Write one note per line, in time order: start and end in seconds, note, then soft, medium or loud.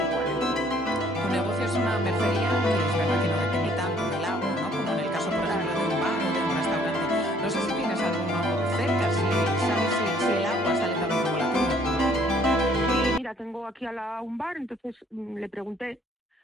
0.00 0.69 C2 medium
0.00 0.16 E4 medium
0.00 0.66 E4 medium
0.00 0.66 B4 medium
0.00 0.16 E5 loud
0.09 0.31 E4 medium
0.09 0.30 B4 medium
0.09 0.22 G5 medium
0.26 0.37 D3 medium
0.26 0.45 G4 medium
0.26 0.46 B4 medium
0.26 0.37 C6 medium
0.40 0.52 B3 medium
0.40 0.60 D4 loud
0.40 0.62 E4 soft
0.40 0.60 C5 loud
0.40 0.52 E6 loud
0.56 0.75 C4 medium
0.56 0.67 B5 medium
0.70 0.81 C4 medium
0.70 0.90 E4 medium
0.70 0.90 G5 medium
0.70 0.82 C6 medium
0.85 4.26 G2 medium
0.85 0.97 A3 medium
0.85 1.05 D4 loud
0.85 4.23 F4 medium
0.85 1.08 F4 soft
0.85 4.23 B4 medium
0.85 1.05 B4 medium
0.85 0.97 B5 loud
1.00 1.20 E4 medium
1.00 1.11 E5 medium
1.15 1.27 E3 medium
1.15 1.34 D4 medium
1.15 1.39 F4 medium
1.15 1.35 F5 medium
1.15 1.26 D6 medium
1.29 1.41 B3 medium
1.29 1.49 F4 loud
1.29 1.50 D5 medium
1.29 1.41 G5 loud
1.45 1.70 F4 medium
1.45 1.64 A4 medium
1.60 1.79 E4 medium
1.60 1.79 F5 medium
1.74 1.85 B3 medium
1.74 1.94 F4 medium
1.74 1.86 E5 medium
1.74 1.94 E5 loud
1.80 2.01 F4 medium
1.90 2.09 A4 medium
1.90 2.01 F5 medium
2.04 2.15 E3 medium
2.04 2.24 G4 medium
2.04 2.24 A4 medium
2.04 2.16 A5 medium
2.11 2.32 F4 medium
2.19 2.30 A3 medium
2.19 2.39 E4 medium
2.19 2.39 B4 medium
2.19 2.30 D6 loud
2.34 2.54 D4 medium
2.34 2.45 G5 medium
2.42 2.63 F4 medium
2.49 2.60 B3 medium
2.49 2.68 F4 medium
2.49 2.68 F5 medium
2.49 2.60 A5 medium
2.64 2.75 A3 medium
2.64 2.83 D4 medium
2.64 2.83 B4 medium
2.64 2.75 B5 medium
2.73 2.95 F4 medium
2.79 2.98 E4 medium
2.79 2.90 E5 medium
2.93 3.04 E3 medium
2.93 3.13 D4 medium
2.93 3.13 F5 medium
2.93 3.05 D6 medium
3.04 3.25 F4 medium
3.08 3.19 B3 medium
3.08 3.28 F4 medium
3.08 3.27 D5 medium
3.08 3.20 G5 medium
3.24 3.43 A4 medium
3.35 3.56 F4 medium
3.35 3.57 F5 medium
3.39 3.57 E4 medium
3.52 3.64 B3 medium
3.52 3.72 F4 medium
3.52 3.64 E5 medium
3.52 3.72 E5 medium
3.65 3.87 F4 soft
3.65 3.87 A4 medium
3.65 3.79 F5 medium
3.82 3.93 E3 medium
3.82 4.02 G4 medium
3.82 4.02 A4 medium
3.82 3.94 A5 medium
3.96 4.08 A3 medium
3.96 4.17 E4 medium
3.96 4.18 F4 soft
3.96 4.17 B4 medium
3.96 4.08 D6 medium
4.12 4.32 D4 medium
4.12 4.23 G5 medium
4.26 4.38 B3 medium
4.26 4.46 F4 medium
4.26 4.46 F5 medium
4.26 4.38 A5 medium
4.41 7.82 F2 medium
4.41 4.53 G3 medium
4.41 4.61 C4 medium
4.41 7.79 E4 medium
4.41 4.64 E4 soft
4.41 7.80 A4 medium
4.41 4.61 C5 medium
4.41 4.53 C6 medium
4.57 4.76 D4 medium
4.57 4.68 E5 medium
4.72 4.83 D3 medium
4.72 4.91 C4 medium
4.72 4.95 E4 medium
4.72 4.91 F5 medium
4.72 4.83 D6 medium
4.86 4.97 A3 medium
4.86 5.06 E4 medium
4.86 5.06 D5 medium
4.86 4.98 G5 medium
5.01 5.25 E4 medium
5.01 5.21 G4 medium
5.16 5.35 D4 medium
5.16 5.35 F5 medium
5.16 5.27 C6 medium
5.30 5.42 A3 medium
5.30 5.50 E4 medium
5.30 5.56 E4 medium
5.30 5.50 E5 loud
5.30 5.42 E5 medium
5.45 5.65 G4 medium
5.45 5.57 F5 medium
5.60 5.72 D3 medium
5.60 5.80 F4 medium
5.60 5.80 A4 medium
5.60 5.72 A5 medium
5.65 5.87 E4 medium
5.75 5.87 G3 medium
5.75 5.95 D4 medium
5.75 5.95 C5 medium
5.75 5.86 D6 medium
5.90 6.10 C4 medium
5.90 6.01 G5 medium
5.97 6.19 E4 medium
6.05 6.16 A3 medium
6.05 6.25 E4 medium
6.05 6.24 F5 medium
6.05 6.16 A5 medium
6.20 6.31 G3 medium
6.20 6.39 C4 medium
6.20 6.39 C5 medium
6.20 6.31 C6 loud
6.28 6.50 E4 medium
6.34 6.54 D4 medium
6.34 6.46 E5 medium
6.49 6.61 D3 medium
6.49 6.69 C4 medium
6.49 6.69 F5 medium
6.49 6.61 D6 medium
6.59 6.81 E4 medium
6.64 6.76 A3 medium
6.64 6.84 E4 loud
6.64 6.84 D5 medium
6.64 6.75 G5 medium
6.79 6.99 G4 medium
6.90 7.12 E4 medium
6.90 7.05 C6 medium
6.94 7.14 D4 medium
6.94 7.14 F5 medium
7.09 7.21 A3 loud
7.09 7.28 E4 medium
7.09 7.20 E5 medium
7.09 7.29 E5 loud
7.22 7.43 E4 medium
7.22 7.43 G4 medium
7.22 7.35 F5 medium
7.39 7.50 D3 medium
7.39 7.58 F4 medium
7.39 7.58 A4 medium
7.39 7.50 A5 medium
7.53 7.65 G3 medium
7.53 7.73 D4 medium
7.53 7.75 E4 soft
7.53 7.73 C5 medium
7.53 7.65 D6 loud
7.68 7.88 C4 medium
7.68 7.80 G5 medium
7.83 7.95 A3 medium
7.83 8.03 E4 medium
7.83 8.03 F5 medium
7.83 7.94 A5 medium
7.98 11.39 G2 medium
7.98 8.10 A3 medium
7.98 8.17 D4 medium
7.98 11.36 F4 medium
7.98 8.21 F4 soft
7.98 11.36 B4 medium
7.98 8.18 B4 medium
7.98 8.09 B5 loud
8.13 8.32 E4 medium
8.13 8.24 E5 medium
8.28 8.39 E3 medium
8.28 8.47 D4 medium
8.28 8.51 F4 medium
8.28 8.48 F5 medium
8.28 8.39 D6 medium
8.42 8.54 B3 medium
8.42 8.62 F4 loud
8.42 8.62 D5 loud
8.42 8.54 G5 loud
8.58 8.83 F4 medium
8.58 8.77 A4 medium
8.72 8.92 E4 medium
8.72 8.92 F5 medium
8.72 8.83 B5 medium
8.87 8.98 B3 loud
8.87 9.07 F4 loud
8.87 8.98 E5 medium
8.87 9.07 E5 loud
8.92 9.13 F4 medium
9.02 9.22 A4 medium
9.02 9.13 F5 medium
9.16 9.28 E3 medium
9.16 9.36 G4 medium
9.16 9.36 A4 medium
9.16 9.28 A5 medium
9.23 9.44 F4 medium
9.31 9.43 A3 medium
9.31 9.51 E4 loud
9.31 9.51 B4 loud
9.31 9.42 D6 loud
9.46 9.66 D4 medium
9.46 9.57 G5 medium
9.54 9.76 F4 medium
9.61 9.73 B3 medium
9.61 9.81 F4 medium
9.61 9.81 F5 medium
9.61 9.72 A5 medium
9.76 9.87 A3 medium
9.76 9.96 D4 loud
9.76 9.96 B4 loud
9.76 9.87 B5 loud
9.85 10.06 F4 medium
9.91 10.10 E4 medium
9.91 10.02 E5 medium
10.06 10.17 E3 medium
10.06 10.25 D4 medium
10.06 10.25 F5 medium
10.06 10.17 D6 medium
10.16 10.37 F4 medium
10.21 10.32 B3 loud
10.21 10.40 F4 loud
10.21 10.40 D5 loud
10.21 10.32 G5 loud
10.36 10.55 A4 medium
10.47 10.70 E4 medium
10.47 10.69 F4 medium
10.47 10.70 F5 medium
10.47 10.62 B5 medium
10.65 10.77 B3 loud
10.65 10.85 F4 loud
10.65 10.77 E5 loud
10.65 10.85 E5 loud
10.78 11.00 F4 medium
10.78 11.00 A4 medium
10.78 10.91 F5 medium
10.95 11.06 E3 medium
10.95 11.14 G4 medium
10.95 11.15 A4 medium
10.95 11.06 A5 medium
11.09 11.21 A3 loud
11.09 11.29 E4 loud
11.09 11.31 F4 soft
11.09 11.29 B4 loud
11.09 11.21 D6 loud
11.25 11.44 D4 medium
11.25 11.36 G5 medium
11.39 11.52 B3 medium
11.39 11.59 F4 medium
11.39 11.59 F5 medium
11.39 11.51 A5 medium
11.54 13.18 C2 medium
11.54 11.66 B3 loud
11.54 11.74 C4 loud
11.54 11.77 E4 medium
11.54 13.18 E4 medium
11.54 13.18 B4 medium
11.54 11.74 C5 loud
11.54 11.66 D6 loud
11.69 11.89 D4 medium
11.69 11.81 E5 medium
11.84 11.95 D3 medium
11.84 12.04 C4 medium
11.84 12.07 E4 medium
11.84 12.04 G5 medium
11.84 11.96 E6 medium
11.98 12.10 C4 loud
11.98 12.19 E4 loud
11.98 12.18 D5 loud
11.98 12.11 B5 loud
12.14 12.39 E4 medium
12.14 12.33 B4 medium
12.14 12.25 C6 medium
12.28 12.40 G3 medium
12.28 12.48 D4 medium
12.28 12.48 G5 medium
12.28 12.40 D6 medium
12.43 12.55 C4 loud
12.43 12.63 E4 loud
12.43 12.63 E5 loud
12.43 12.55 E5 loud
12.49 12.70 E4 medium
12.59 12.78 B4 medium
12.59 12.70 G5 medium
12.73 12.84 D3 medium
12.73 12.93 G4 medium
12.73 12.93 B4 medium
12.73 12.85 C6 medium
12.79 13.01 E4 medium
12.87 12.99 B3 loud
12.87 13.08 D4 loud
12.87 13.08 C5 loud
12.87 13.00 E6 loud
13.03 13.18 C4 medium
13.03 13.15 B5 medium
13.11 13.18 E4 loud